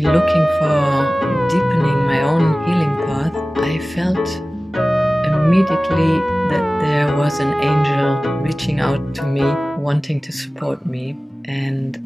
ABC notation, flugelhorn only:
X:1
M:4/4
L:1/8
Q:"Swing" 1/4=103
K:E
V:1 name="Flugelhorn"
d2 c2 B2 B2 | G4 z4 | d2 c2 B2 A2 | G6 z2 |
E z6 z |]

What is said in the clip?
looking for deepening my own healing path, I felt immediately that there was an angel reaching out to me, wanting to support me, and